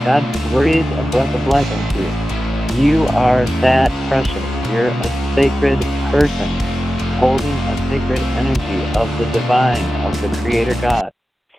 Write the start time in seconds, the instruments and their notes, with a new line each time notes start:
Already playing: picked electric bass B2, overdriven electric guitar D3 A3 D4 F4
0.33 picked electric bass D2, overdriven electric guitar D3 A3 D4 F4, snare, ride
0.73 picked electric bass D2, ride
1.12 picked electric bass D2, overdriven electric guitar A3 D4 F4, ride
1.51 picked electric bass A1, overdriven electric guitar A2 E3 A3 C#4 E4, kick, crash
1.90 picked electric bass A1, overdriven electric guitar A3 C#4 E4, kick, ride
2.29 picked electric bass A1, overdriven electric guitar E3 A3 C#4 E4, ride
2.68 picked electric bass A1, overdriven electric guitar A2 E3 A3 C#4 E4, snare, ride
3.08 picked electric bass A1, ride
3.46 picked electric bass E2, overdriven electric guitar A3 C#4 E4, ride
3.85 picked electric bass C#2, overdriven electric guitar C#3 G#3 C#4 F4, kick, ride
4.24 picked electric bass C#2, overdriven electric guitar G#3 C#4 F4, kick, ride
4.63 picked electric bass B2, overdriven electric guitar C#3 G#3 C#4 F4, ride
5.02 picked electric bass C#2, overdriven electric guitar C#3 G#3 C#4 F4, snare, ride
5.42 picked electric bass C#2, ride
5.81 picked electric bass C#2, overdriven electric guitar G#3 C#4 F4, ride
6.20 picked electric bass F1, overdriven electric guitar F3 A3 C4 F4, kick, crash
6.59 picked electric bass F1, overdriven electric guitar A3 C4 F4, kick, ride
6.98 picked electric bass F1, overdriven electric guitar F3 A3 C4 F4, ride
7.38 picked electric bass F1, overdriven electric guitar F3 A3 C4 F4, snare, ride
7.77 picked electric bass F1, ride
8.16 picked electric bass C2, overdriven electric guitar A3 C4 F4, ride
8.55 picked electric bass D2, overdriven electric guitar D3 A3 D4 F4, kick, ride
8.94 picked electric bass D2, overdriven electric guitar A3 D4 F4, kick, ride
9.33 picked electric bass B2, overdriven electric guitar D3 A3 D4 F4, ride
9.72 picked electric bass D2, overdriven electric guitar D3 A3 D4 F4, snare
10.12 picked electric bass D2, snare
10.32 snare
10.50 picked electric bass B1, overdriven electric guitar A3 D4 F4, snare
10.72 snare
10.89 picked electric bass A1, overdriven electric guitar A2 E3 A3 C#4 E4, kick, crash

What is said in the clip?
God breathed a breath of life into you. You are that precious. You're a sacred person holding a sacred energy of the divine, of the Creator God.